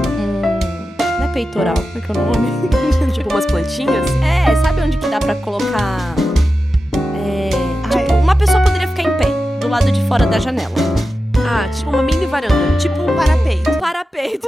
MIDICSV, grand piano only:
0, 0, Header, 1, 2, 480
1, 0, Start_track
1, 0, Tempo, 574713
1, 35, Time_signature, 4, 2, 24, 8
1, 11523, End_track
2, 0, Start_track
2, 0, Title_t, "Grand piano"
2, 0, Program_c, 0, 0
2, 46, Note_on_c, 0, 74, 81
2, 57, Note_on_c, 0, 62, 65
2, 338, Note_off_c, 0, 74, 0
2, 344, Note_off_c, 0, 62, 0
2, 362, Note_on_c, 0, 76, 91
2, 371, Note_on_c, 0, 64, 70
2, 805, Note_off_c, 0, 76, 0
2, 810, Note_off_c, 0, 64, 0
2, 834, Note_on_c, 0, 77, 100
2, 847, Note_on_c, 0, 65, 62
2, 1311, Note_on_c, 0, 53, 57
2, 1311, Note_on_c, 0, 58, 52
2, 1316, Note_on_c, 0, 69, 73
2, 1318, Note_on_c, 0, 64, 53
2, 1456, Note_off_c, 0, 58, 0
2, 1457, Note_off_c, 0, 53, 0
2, 1459, Note_off_c, 0, 69, 0
2, 1460, Note_off_c, 0, 64, 0
2, 1760, Note_off_c, 0, 77, 0
2, 1767, Note_off_c, 0, 65, 0
2, 1792, Note_on_c, 0, 50, 53
2, 1794, Note_on_c, 0, 55, 45
2, 1798, Note_on_c, 0, 60, 50
2, 1798, Note_on_c, 0, 65, 59
2, 1799, Note_on_c, 0, 74, 65
2, 1815, Note_on_c, 0, 62, 55
2, 1954, Note_off_c, 0, 62, 0
2, 1958, Note_on_c, 0, 70, 66
2, 1961, Note_off_c, 0, 74, 0
2, 1971, Note_on_c, 0, 58, 56
2, 2260, Note_off_c, 0, 58, 0
2, 2284, Note_on_c, 0, 72, 80
2, 2285, Note_off_c, 0, 70, 0
2, 2286, Note_off_c, 0, 60, 0
2, 2299, Note_on_c, 0, 60, 56
2, 2400, Note_off_c, 0, 50, 0
2, 2402, Note_off_c, 0, 55, 0
2, 2404, Note_off_c, 0, 65, 0
2, 2725, Note_off_c, 0, 72, 0
2, 2733, Note_off_c, 0, 60, 0
2, 2758, Note_on_c, 0, 74, 95
2, 2770, Note_on_c, 0, 62, 66
2, 3208, Note_off_c, 0, 62, 0
2, 3224, Note_on_c, 0, 50, 60
2, 3230, Note_on_c, 0, 55, 50
2, 3231, Note_on_c, 0, 60, 55
2, 3235, Note_on_c, 0, 65, 66
2, 3239, Note_on_c, 0, 72, 102
2, 3249, Note_off_c, 0, 74, 0
2, 3372, Note_off_c, 0, 50, 0
2, 3375, Note_off_c, 0, 55, 0
2, 3376, Note_off_c, 0, 60, 0
2, 3378, Note_off_c, 0, 65, 0
2, 3728, Note_on_c, 0, 75, 103
2, 3730, Note_off_c, 0, 72, 0
2, 3737, Note_on_c, 0, 63, 80
2, 4172, Note_off_c, 0, 63, 0
2, 4207, Note_on_c, 0, 73, 86
2, 4214, Note_off_c, 0, 75, 0
2, 4216, Note_on_c, 0, 61, 63
2, 4346, Note_off_c, 0, 73, 0
2, 4353, Note_off_c, 0, 61, 0
2, 4359, Note_on_c, 0, 73, 74
2, 4365, Note_on_c, 0, 61, 61
2, 4430, Note_off_c, 0, 73, 0
2, 4435, Note_off_c, 0, 61, 0
2, 4678, Note_on_c, 0, 71, 73
2, 4694, Note_on_c, 0, 59, 56
2, 5146, Note_off_c, 0, 59, 0
2, 5152, Note_on_c, 0, 53, 62
2, 5159, Note_on_c, 0, 56, 64
2, 5159, Note_on_c, 0, 59, 59
2, 5163, Note_on_c, 0, 62, 63
2, 5296, Note_off_c, 0, 53, 0
2, 5299, Note_off_c, 0, 56, 0
2, 5299, Note_off_c, 0, 59, 0
2, 5302, Note_off_c, 0, 62, 0
2, 5601, Note_off_c, 0, 71, 0
2, 5786, Note_on_c, 0, 51, 56
2, 5787, Note_on_c, 0, 56, 48
2, 5792, Note_on_c, 0, 61, 55
2, 5796, Note_on_c, 0, 66, 65
2, 6290, Note_on_c, 0, 72, 72
2, 6299, Note_on_c, 0, 60, 62
2, 6584, Note_off_c, 0, 60, 0
2, 6602, Note_on_c, 0, 73, 81
2, 6603, Note_off_c, 0, 61, 0
2, 6610, Note_off_c, 0, 72, 0
2, 6615, Note_on_c, 0, 61, 66
2, 6754, Note_off_c, 0, 61, 0
2, 6760, Note_on_c, 0, 77, 86
2, 6762, Note_off_c, 0, 73, 0
2, 6767, Note_on_c, 0, 65, 67
2, 6832, Note_off_c, 0, 77, 0
2, 6837, Note_off_c, 0, 65, 0
2, 7078, Note_off_c, 0, 66, 0
2, 7080, Note_on_c, 0, 78, 111
2, 7090, Note_on_c, 0, 66, 78
2, 7134, Note_off_c, 0, 51, 0
2, 7134, Note_off_c, 0, 56, 0
2, 7529, Note_off_c, 0, 66, 0
2, 7554, Note_on_c, 0, 75, 84
2, 7571, Note_off_c, 0, 78, 0
2, 7571, Note_on_c, 0, 63, 71
2, 7703, Note_off_c, 0, 75, 0
2, 7708, Note_on_c, 0, 73, 87
2, 7712, Note_off_c, 0, 63, 0
2, 7728, Note_on_c, 0, 61, 62
2, 8019, Note_off_c, 0, 61, 0
2, 8027, Note_on_c, 0, 74, 79
2, 8041, Note_off_c, 0, 73, 0
2, 8046, Note_on_c, 0, 62, 63
2, 8069, Note_off_c, 0, 74, 0
2, 8087, Note_off_c, 0, 62, 0
2, 8186, Note_on_c, 0, 73, 69
2, 8200, Note_on_c, 0, 61, 56
2, 8503, Note_off_c, 0, 61, 0
2, 8510, Note_on_c, 0, 53, 68
2, 8514, Note_on_c, 0, 55, 67
2, 8515, Note_on_c, 0, 61, 69
2, 8520, Note_on_c, 0, 64, 78
2, 8656, Note_off_c, 0, 53, 0
2, 8659, Note_off_c, 0, 55, 0
2, 8659, Note_off_c, 0, 61, 0
2, 8661, Note_off_c, 0, 64, 0
2, 8997, Note_on_c, 0, 53, 64
2, 9004, Note_on_c, 0, 55, 59
2, 9005, Note_on_c, 0, 61, 62
2, 9006, Note_on_c, 0, 64, 70
2, 9118, Note_off_c, 0, 73, 0
2, 9140, Note_off_c, 0, 53, 0
2, 9144, Note_off_c, 0, 55, 0
2, 9144, Note_off_c, 0, 61, 0
2, 9145, Note_off_c, 0, 64, 0
2, 9488, Note_on_c, 0, 71, 74
2, 9498, Note_on_c, 0, 59, 50
2, 9637, Note_off_c, 0, 59, 0
2, 9647, Note_off_c, 0, 71, 0
2, 9648, Note_on_c, 0, 69, 73
2, 9658, Note_on_c, 0, 57, 55
2, 9946, Note_off_c, 0, 57, 0
2, 9967, Note_on_c, 0, 72, 93
2, 9972, Note_off_c, 0, 69, 0
2, 9974, Note_on_c, 0, 60, 60
2, 10413, Note_off_c, 0, 60, 0
2, 10438, Note_on_c, 0, 50, 67
2, 10440, Note_on_c, 0, 55, 58
2, 10443, Note_on_c, 0, 74, 107
2, 10445, Note_on_c, 0, 60, 64
2, 10448, Note_on_c, 0, 65, 66
2, 10453, Note_on_c, 0, 62, 76
2, 10457, Note_off_c, 0, 72, 0
2, 10582, Note_off_c, 0, 50, 0
2, 10583, Note_off_c, 0, 55, 0
2, 10586, Note_off_c, 0, 60, 0
2, 10587, Note_off_c, 0, 65, 0
2, 10893, Note_off_c, 0, 62, 0
2, 10911, Note_on_c, 0, 50, 60
2, 10917, Note_on_c, 0, 55, 57
2, 10917, Note_on_c, 0, 67, 69
2, 10918, Note_on_c, 0, 60, 54
2, 10926, Note_on_c, 0, 72, 96
2, 10935, Note_off_c, 0, 74, 0
2, 11059, Note_off_c, 0, 50, 0
2, 11062, Note_off_c, 0, 55, 0
2, 11062, Note_off_c, 0, 67, 0
2, 11063, Note_off_c, 0, 60, 0
2, 11409, Note_on_c, 0, 75, 94
2, 11417, Note_off_c, 0, 72, 0
2, 11420, Note_on_c, 0, 63, 73
2, 11523, Note_off_c, 0, 63, 0
2, 11523, Note_off_c, 0, 75, 0
2, 11523, End_track
0, 0, End_of_file